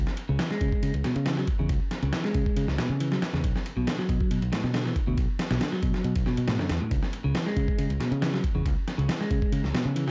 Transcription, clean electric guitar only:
0.29 0.38 C#3 loud
0.39 0.49 E3 medium
0.51 0.93 G#3 loud
1.04 1.14 B2 medium
1.26 1.36 E3 medium
1.37 1.47 F#3 medium
1.59 1.69 C#3 medium
2.03 2.12 C#3 loud
2.13 2.23 E3 medium
2.25 2.67 G#3 loud
2.78 2.88 B2 medium
3.00 3.11 E3 medium
3.12 3.21 F#3 medium
3.34 3.43 C#3 medium
3.77 3.86 B2 loud
3.87 3.97 D3 medium
3.98 4.41 F#3 loud
4.52 4.62 A2 medium
4.74 4.84 D3 medium
4.85 4.95 E3 medium
5.07 5.17 B2 medium
5.51 5.60 B2 loud
5.61 5.71 D3 medium
5.72 6.15 F#3 loud
6.26 6.36 B2 medium
6.48 6.58 B2 medium
6.59 6.69 D3 medium
6.81 6.90 A2 medium
7.24 7.34 C#3 loud
7.35 7.45 E3 medium
7.46 7.89 G#3 loud
8.00 8.10 B2 medium
8.21 8.32 E3 medium
8.33 8.43 F#3 medium
8.55 8.65 C#3 medium
8.98 9.08 C#3 loud
9.08 9.18 E3 medium
9.20 9.62 G#3 loud
9.74 9.84 B2 medium
9.96 10.06 E3 medium
10.07 10.10 F#3 medium

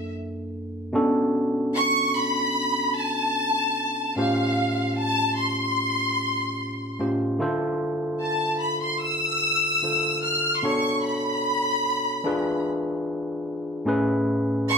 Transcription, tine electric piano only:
0.00 0.90 F#2 medium
0.00 0.90 A#3 medium
0.00 0.90 D4 medium
0.00 0.91 E4 medium
0.00 0.91 A4 medium
0.93 4.13 B2 medium
0.93 4.13 C#4 medium
0.93 4.13 D4 medium
0.93 4.14 F#4 medium
0.93 4.14 A4 medium
4.16 6.95 A2 medium
4.16 6.96 C#4 medium
4.16 6.96 F4 medium
4.16 6.96 G4 medium
4.16 6.97 C5 medium
6.99 7.40 A2 medium
6.99 7.40 C#4 medium
6.99 7.39 F4 medium
6.99 7.41 G4 medium
6.99 7.41 C5 medium
7.39 9.78 D3 medium
7.39 9.78 E4 medium
7.39 9.79 F4 medium
7.39 9.79 A4 medium
7.39 9.79 C5 medium
9.82 10.63 D3 soft
9.82 10.64 E4 soft
9.82 10.64 F4 soft
9.82 10.64 A4 soft
9.82 10.64 C5 soft
10.63 12.21 B2 medium
10.63 12.21 D4 medium
10.63 12.22 F#4 medium
10.63 12.22 A4 medium
10.63 12.22 C#5 medium
12.24 13.83 E3 medium
12.24 13.83 D4 medium
12.24 13.83 F4 medium
12.24 13.84 G#4 medium
12.24 13.84 B4 medium
13.85 14.77 A2 medium
13.85 14.77 C#4 medium
13.85 14.77 E4 medium
13.85 14.77 G#4 medium
13.85 14.77 B4 loud

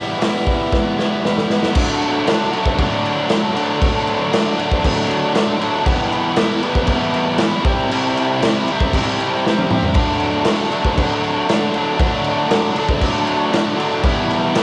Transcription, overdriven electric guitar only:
0.00 0.18 E3 medium
0.00 0.20 G3 medium
0.00 0.21 B3 medium
0.00 0.22 E4 medium
0.19 1.21 E3 medium
0.19 1.01 G3 medium
0.19 1.00 B3 medium
0.24 0.97 E4 medium
0.99 1.23 G3 medium
0.99 1.25 B3 medium
0.99 1.26 E4 medium
1.23 1.74 E3 medium
1.23 1.53 G3 medium
1.23 1.51 B3 loud
1.27 1.48 E4 loud
1.49 1.75 B3 medium
1.49 1.74 E4 medium
1.54 1.76 G3 medium
1.75 2.26 D3 medium
1.75 2.27 F#3 medium
1.75 2.27 A3 loud
1.75 2.29 D4 loud
2.27 2.51 D3 medium
2.27 2.51 F#3 loud
2.27 2.53 A3 loud
2.27 2.53 D4 loud
2.51 2.77 D3 medium
2.51 2.77 F#3 medium
2.51 2.78 A3 medium
2.51 2.78 D4 loud
2.78 3.28 D3 loud
2.78 3.28 F#3 loud
2.78 3.30 A3 loud
2.78 3.31 D4 loud
3.30 3.54 D3 medium
3.30 3.55 F#3 medium
3.30 3.55 A3 medium
3.30 3.56 D4 loud
3.55 3.79 D3 loud
3.55 3.80 F#3 medium
3.55 3.80 A3 loud
3.55 3.81 D4 medium
3.80 4.30 D3 medium
3.80 4.32 F#3 loud
3.80 4.32 A3 loud
3.80 4.33 D4 loud
4.32 4.56 D3 medium
4.32 4.57 F#3 medium
4.32 4.58 A3 loud
4.32 4.59 D4 loud
4.57 4.82 D3 medium
4.57 4.83 F#3 loud
4.57 4.84 A3 loud
4.57 4.84 D4 loud
4.83 5.33 D3 medium
4.83 5.34 F#3 loud
4.83 5.34 A3 loud
4.83 5.35 D4 loud
5.34 5.58 D3 medium
5.34 5.60 F#3 medium
5.34 5.60 A3 medium
5.34 5.60 D4 medium
5.59 5.84 D3 medium
5.59 5.85 F#3 medium
5.59 5.85 A3 loud
5.59 5.85 D4 loud
5.86 6.38 E3 loud
5.86 6.38 G3 medium
5.86 6.38 B3 loud
5.86 6.40 E4 loud
6.38 6.62 E3 medium
6.38 6.64 G3 medium
6.38 6.63 B3 medium
6.38 6.65 E4 loud
6.63 6.85 E3 medium
6.63 6.86 G3 medium
6.63 6.87 B3 loud
6.63 6.87 E4 loud
6.86 7.38 E3 loud
6.86 7.39 G3 loud
6.86 7.40 B3 loud
6.86 7.41 E4 loud
7.39 7.63 E3 medium
7.39 7.63 G3 medium
7.39 7.64 B3 medium
7.39 7.64 E4 loud
7.63 7.89 C3 loud
7.63 7.90 G3 loud
7.63 7.91 C4 loud
7.63 7.92 E4 loud
7.90 8.41 C3 loud
7.90 8.42 G3 medium
7.90 8.43 C4 loud
7.90 8.44 E4 loud
8.42 8.68 C3 medium
8.42 8.69 G3 loud
8.42 8.70 C4 medium
8.42 8.71 E4 loud
8.69 8.94 C3 medium
8.69 8.94 G3 medium
8.69 8.95 C4 medium
8.69 8.96 E4 loud
8.95 9.45 C3 loud
8.95 9.46 G3 loud
8.95 9.46 C4 loud
8.95 9.47 E4 loud
9.46 9.69 C3 medium
9.46 9.70 G3 medium
9.46 9.72 C4 loud
9.46 9.72 E4 medium
9.71 9.94 C3 medium
9.71 9.95 G3 medium
9.71 9.96 C4 loud
9.71 9.96 E4 medium
9.95 10.45 D3 medium
9.95 10.46 F#3 loud
9.95 10.48 A3 medium
9.95 10.48 D4 medium
10.46 10.71 D3 medium
10.46 10.72 F#3 medium
10.46 10.73 A3 loud
10.46 10.73 D4 medium
10.72 10.95 D3 medium
10.72 10.96 F#3 loud
10.72 10.98 A3 medium
10.72 10.97 D4 medium
10.96 11.46 D3 loud
10.96 11.48 F#3 loud
10.96 11.48 A3 loud
10.96 11.49 D4 loud
11.48 11.73 D3 medium
11.48 11.74 F#3 medium
11.48 11.75 A3 medium
11.48 11.75 D4 loud
11.74 11.96 D3 medium
11.74 11.98 F#3 loud
11.74 11.98 A3 medium
11.74 11.99 D4 loud
11.98 12.47 D3 medium
11.98 12.48 F#3 medium
11.98 12.49 A3 loud
11.98 12.49 D4 loud
12.48 12.75 D3 medium
12.48 12.75 F#3 medium
12.48 12.77 A3 medium
12.48 12.78 D4 loud
12.76 13.00 D3 medium
12.76 13.01 F#3 medium
12.76 13.02 A3 medium
12.76 13.02 D4 loud
13.01 13.50 D3 medium
13.01 13.51 F#3 loud
13.01 13.52 A3 loud
13.01 13.53 D4 loud
13.51 13.75 D3 medium
13.51 13.76 F#3 medium
13.51 13.77 A3 medium
13.51 13.77 D4 loud
13.76 14.02 D3 medium
13.76 14.02 F#3 medium
13.76 14.03 A3 medium
13.76 14.02 D4 loud
14.03 14.55 E3 medium
14.03 14.56 G3 loud
14.03 14.55 B3 loud
14.03 14.56 E4 loud
14.55 14.62 E3 medium
14.55 14.62 G3 loud
14.55 14.62 B3 loud
14.55 14.62 E4 medium

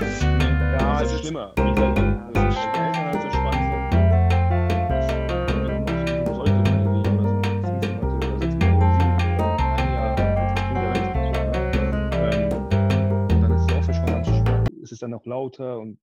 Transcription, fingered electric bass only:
0.00 0.15 G1 medium
0.21 0.75 D2 medium
0.79 1.16 C2 medium
1.57 1.72 C2 medium
1.77 1.91 C2 medium
1.97 2.11 G1 loud
2.35 2.50 G1 medium
3.33 3.88 C2 medium
3.91 4.83 F2 medium
4.89 5.44 C2 medium
5.48 6.40 C2 medium
6.46 7.01 G2 medium
7.04 7.96 G2 medium
8.03 8.57 C2 medium
8.61 9.53 F2 medium
9.59 10.13 C2 medium
10.17 11.09 F#1 medium
11.15 11.69 C2 medium
11.73 12.65 C2 medium
12.71 13.25 G2 medium
13.29 14.21 E2 medium
14.27 14.68 A1 medium

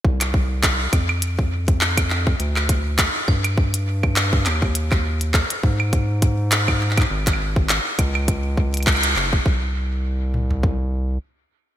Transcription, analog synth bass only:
0.05 0.88 C2 loud
0.93 2.35 F2 loud
2.40 3.09 D2 loud
3.28 4.47 G2 loud
4.46 5.44 D#2 loud
5.63 7.06 G#2 loud
7.10 7.80 G#1 loud
7.99 9.16 C#2 loud
9.16 9.40 F#1 medium
9.46 11.18 C2 loud

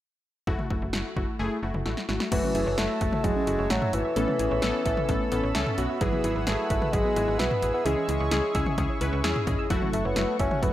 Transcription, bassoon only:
2.32 2.80 E3 loud
2.78 3.26 A3 loud
3.25 3.72 G#3 loud
3.71 3.95 F#3 loud
3.94 5.78 E3 loud
6.01 6.49 E3 medium
6.47 6.94 A3 loud
6.93 7.41 G#3 loud
7.39 7.73 B3 loud
7.74 7.87 B3 loud
7.85 8.78 G#3 loud
9.93 10.07 A3 medium
10.05 10.39 B3 medium
10.40 10.64 C#4 medium
10.62 10.72 B3 loud

